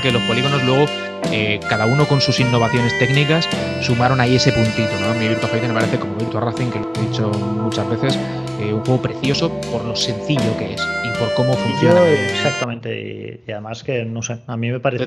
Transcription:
Already playing: F4
0.09 G2 G3 B3 D4 F4, kick, ride
0.48 ride
0.87 ride
1.22 E2 G2 F3 B3 E4, snare, ride
1.62 F5, ride
2.00 D5, kick, snare, ride
2.38 D2 A#4, kick, snare, ride
2.76 G4, ride
3.14 F4, ride
3.51 F1 G2 F3 B3 E4, snare, ride
3.55 D4
3.89 D4, ride
4.27 ride
4.65 G1 B3 E4 F4 A4, kick, ride
5.04 ride
5.42 ride
5.80 A1 G2 F3 B3 E4, snare, ride
6.19 ride
6.57 kick, snare, ride
6.95 B1, kick, ride
7.33 ride
7.72 ride
8.09 C2 G2 F3 B3 E4, snare, ride
8.47 ride
8.85 ride
9.22 D2 G3 B3 D4 F4, kick, ride
9.62 ride
10.00 ride
10.36 E2 G2 F3 B3 E4, snare, ride
10.77 F5, ride
11.15 D5, kick, snare, ride
11.52 G2 A#4, kick, ride
11.91 G4, ride
12.29 ride
12.33 F4

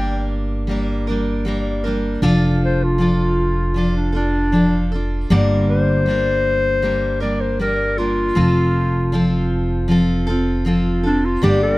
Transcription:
Already playing: G1 G3 A#3 D4 A#4 G5
0.67 G3 A#3 D4
0.71 A#4
1.07 G3 A#3 D4 A#4
1.45 G3 A#3 D4 A#4
1.84 G3 A#3 D4 A#4
2.22 F1 F3 D4 F4 A4
2.64 C5
2.83 F4
2.98 F3 D4 F4 A4
3.74 F3 D4 F4 A4
3.97 D4
4.12 D4 F4 A4
4.16 D4
4.52 F3 D4 F4 A4
4.92 D4 F4 A4
5.30 G1 G2 D3 G3 A#3 D4 A#4
5.70 C5
6.06 G3 A#3 D4
6.10 A#4
6.82 G3 A#3 D4 A#4
7.20 G3 A#3 D4 A#4 D5
7.41 C5
7.59 G3 A#3 D4 A#4
7.98 G3 A#3 D4 F4 A#4
8.35 F1 F3 C4 F4 A4
9.12 F3 C4 F4 A4
9.88 F3 C4 F4 A4
10.27 C4 F4 A4
10.65 F3 C4 F4 A4
11.03 C4 D4 F4 A4
11.25 F4
11.42 G1 G2 D3 G3 A#3 D4 G4
11.63 A#4

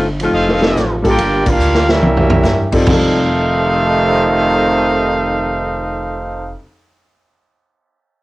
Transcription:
Already playing: G1
0.20 A2 C3 F3 A3 C4 D#4 F4, ride
0.33 F1 A4 C5 D#5 F5
0.49 snare
0.59 G3 C4 D#4 F4 A4, snare
0.75 A1, snare, hi-hat pedal
1.02 G3 A#3 D4 F4 G4 A4, kick, crash
1.09 F4 A#4 D5 G5
1.18 G1, kick, ride
1.46 A#3 D4 F4 G4 A#4 F5, kick, crash
1.59 D2, hi-hat pedal
1.75 snare
1.88 G3 A#3 C#4 E4 G4 A#4 E5, snare
2.02 C2, high tom
2.17 floor tom
2.30 floor tom
2.43 G2, snare, hi-hat pedal
2.72 G3 C4 D#4 F4 A4, kick, crash
2.81 F2 F3
2.86 F1 F2 C3 D#3 A3 D#4 G4 A4 C5 F5, kick, floor tom, crash
2.93 A4

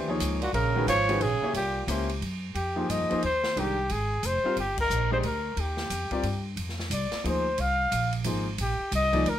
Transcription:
Already playing: D#2
0.08 F3 A#3 D#4 G#4 C#5
0.20 C#2, hi-hat pedal, ride
0.41 A#2 F#4, ride
0.53 A#1 C#3 A#4, ride
0.75 D#3 G#3 C#4 F#4 B4
0.87 G#1 F3 C#5, hi-hat pedal, ride
1.08 D#3 G#3 C#4 F#4 B4, ride
1.21 A#1 C#3 G#4, ride
1.41 A#3 C#4 E4 G4 C#5, muted upright bass stroke
1.53 C2 A#2 G4, ride
1.87 C#2 A#3 C#4 E4 G4 C5, hi-hat pedal, ride
2.09 ride
2.21 F#2, ride
2.55 F2 G4, ride
2.76 F3 A#3 D#4 G#4 C5
2.89 G2 D#5, hi-hat pedal, ride
3.00 F2
3.10 D#2 F3 A#3 D#4 G#4 C5, ride
3.23 D#2 C5, ride
3.44 snare
3.56 C2 D#3 G#3 D4 G4 A#4, ride
3.90 G#1 G#4, ride
4.23 F1 C5, hi-hat pedal, ride
4.44 G3 C4 F4 A#4 F5, muted upright bass stroke
4.56 G1 G4, ride
4.77 A#4, kick, crash
4.90 A#1, hi-hat pedal
5.11 G#3 D4 G4 C5 D#5
5.23 D2 A#4, ride
5.57 D#2 G4, ride
5.77 snare
5.90 F2, hi-hat pedal, ride
6.10 G3 C4 F4 A#4 D5, muted upright bass stroke, kick, ride
6.23 G2, ride
6.56 F2, ride
6.69 snare
6.80 snare
6.90 C2 D5, hi-hat pedal, ride
7.12 muted upright bass stroke, snare, ride
7.24 D2 F3 A#3 D#4 G#4 C5, ride
7.29 C5
7.58 C2 F5, ride
7.91 A#1, hi-hat pedal, ride
8.13 ride
8.24 G#1 F3 A#3 D#4 G#4 C5, hi-hat pedal, ride
8.58 A#1 G4, ride
8.79 muted upright bass stroke
8.92 C2 D#5, hi-hat pedal, ride
9.13 F3 A#3 D#4 G#4 D5, kick, ride
9.26 D2 A#4, ride

